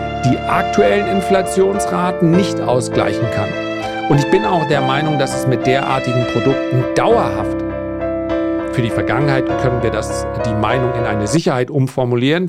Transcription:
Already playing: D2 A2 F4 A4 D5 F5
0.25 F4 A4 D5
0.54 F4 A4 D5
0.84 F4 A4 D5
1.13 F4 A4 D5
1.43 F4 A4 D5
1.74 F4 A4 D5
2.04 F4 A4 D5
2.33 A2 E3 E4 A4 C5
2.62 E4 A4 C5
2.92 E4 A4 C5 D5
3.22 E4 A4 D5 E5
3.52 E4 A4 C5
3.81 E4 A4 C5 G5
4.11 E4 A4 C5 A5
4.41 E4 A4 C5
4.72 C3 G3 E4 C5 D5 G5
5.02 E4 C5 D5
5.31 E4 C5 D5
5.61 E4 C5 D5 F5
5.91 E4 C5 D5 E5
6.21 E4 C5 D5
6.50 E4 C5 D5
6.80 E4 C5 D5
7.10 C2 G2 E4 C5 D5
7.40 E4 C5 D5
7.70 E4 C5 D5
7.99 E4 C5 E5
8.29 E4 C5 D5
8.59 E4 C5 D5
8.89 E4 C5 D5
9.18 E4 C5 D5
9.49 C#2 G#2 F4 B4 C#5
9.79 F4 B4 C#5
10.09 F4 B4 C#5
10.38 F4 B4 D#5
10.69 F4 B4 C#5
10.98 F4 B4 C#5
11.27 F4 B4 C#5

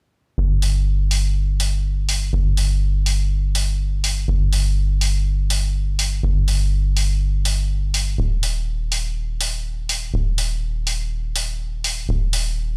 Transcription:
0.38 G1
0.62 open hi-hat
1.11 open hi-hat
1.60 open hi-hat
2.09 open hi-hat
2.33 G1
2.57 open hi-hat
3.06 open hi-hat
3.55 open hi-hat
4.04 open hi-hat
4.28 G1
4.53 open hi-hat
5.01 open hi-hat
5.50 open hi-hat
5.99 open hi-hat
6.23 G1
6.48 open hi-hat
6.97 open hi-hat
7.45 open hi-hat
7.94 open hi-hat
8.18 D#1
8.43 open hi-hat
8.92 open hi-hat
9.41 open hi-hat
9.89 open hi-hat
10.14 D#1
10.38 open hi-hat
10.87 open hi-hat
11.36 open hi-hat
11.84 open hi-hat
12.09 D#1
12.33 open hi-hat

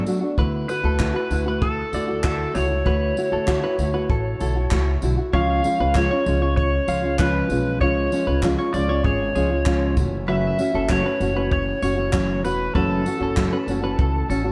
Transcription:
0.06 F#3 A3 D4 F#4, tambourine
0.21 A3 D4 F#4
0.38 D2 D3 A3 E4 F#4 B4, kick
0.69 D3 A3 E4 F#4 B4, tambourine
0.83 D2 A3 E4 F#4 A4
0.99 D3 A3 E4 F#4, kick, clap
1.14 A3 E4 F#4 B4
1.30 D2 D3 A3 E4 F#4, tambourine
1.46 A3 E4 F#4 B4
1.62 A4, kick
1.92 D2 D3 A3 E4 F#4 D5, tambourine
2.08 A3 E4 F#4
2.23 D3 A3 E4 F#4 A4, kick, clap
2.54 C#2 D3 A3 E4 F#4 C#5, tambourine
2.69 A3 E4 F#4
2.84 D2 D3 A3 E4 F#4 B4, kick
3.16 D3 A3 E4 F#4, tambourine
3.32 D2 A3 E4 F#4 A4
3.46 D3 A3 E4 F#4, kick, clap
3.62 A3 E4 F#4 B4
3.78 D2 D3 A3 E4 F#4, tambourine
3.94 A3 E4 F#4 B4
4.09 A1 A4, kick
4.39 B1 D3 A3 E4 F#4 A4, tambourine
4.55 A3 E4 F#4
4.71 C#2 A3 E4 F#4, kick, clap
5.01 B1 D3 A3 E4 F#4, tambourine
5.17 A3 E4 F#4
5.33 C#2 C#3 F3 G#3 C#4 F4 C#5 F5, kick
5.64 F3 G#3 C#4 F4, tambourine
5.79 C#2 G#3 C#4 F4 B4
5.95 C#3 F3 G#3 C#4 F4 C#5, kick, clap
6.11 G#3 C#4 F4 C#5
6.25 C#2 F3 G#3 C#4 F4, tambourine
6.41 G#3 C#4 F4 C#5
6.57 C#5, kick
6.87 C#2 F3 G#3 C#4 F4 F5, tambourine
7.03 G#3 C#4 F4
7.19 C#3 F3 G#3 C#4 F4 B4, kick, clap
7.49 B1 F3 G#3 C#4 F4, tambourine
7.81 C#2 C#3 F3 G#3 C#4 F4 C#5, kick
8.11 F3 G#3 C#4 F4, tambourine
8.27 C#2 G#3 C#4 F4 B4
8.43 C#3 F3 G#3 C#4 F4, kick, clap
8.58 G#3 C#4 F4 C#5
8.73 C#2 F3 G#3 C#4 F4 D5, tambourine
8.89 G#3 C#4 F4 C#5
9.04 G#1 G#4 C#5, kick
9.35 C#2 F3 G#3 C#4 F4 G#4, tambourine
9.50 G#3 C#4 F4
9.66 C#3 F3 G#3 C#4 F4, kick, clap
9.96 F#1 E3 A3 C#4 F#4, kick, tambourine
10.26 F#2 C#3 E3 A3 C#4 F#4 B4 E5
10.57 E3 A3 C#4 F#4, tambourine
10.73 F#1 E3 A3 C#4 F#4 A4
10.89 F#2 C#3 E3 A3 C#4 F#4 C#5, kick, clap
11.04 E3 A3 C#4 F#4 B4
11.20 F#1 E3 A3 C#4 F#4, tambourine
11.35 E3 A3 C#4 F#4 B4
11.52 C#5, kick
11.81 F#1 E3 A3 C#4 F#4 C#5, tambourine
11.96 E3 A3 C#4 F#4
12.11 F#2 C#3 E3 A3 C#4 F#4, kick, clap
12.43 E1 E3 A3 C#4 F#4 B4, tambourine
12.74 F#1 F#2 C#3 E3 A3 C#4 F#4 A4 B4, kick
13.04 E3 A3 C#4 F#4, tambourine
13.19 F#1 E3 A3 C#4 F#4 A4
13.36 F#2 C#3 E3 A3 C#4 F#4, kick, clap
13.52 E3 A3 C#4 F#4 B4
13.67 F#1 E3 A3 C#4 F#4, tambourine
13.82 E3 A3 C#4 F#4 B4
13.99 C#2 A4, kick
14.29 A1 E3 A3 C#4 F#4 A4, tambourine
14.44 E3 A3 C#4 F#4

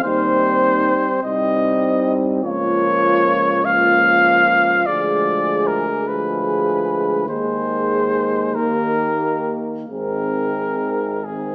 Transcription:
0.03 D#2 G3 C4 D#4 C5
1.23 C2 G3 C4 D#4 D#5
2.42 C#2 F3 A#3 F4 C#5
3.65 F3 A#3 F4 F5
4.86 D2 F3 G#3 G#4 D5
5.67 A#4
6.07 F3 G#3 G#4 B4
7.26 D#2 D#3 G#3 G#4 C5
8.54 D#3 A#3 G4 A#4
9.89 G#1 D#3 C4 G#4 A#4
11.24 D#3 C4 G#4

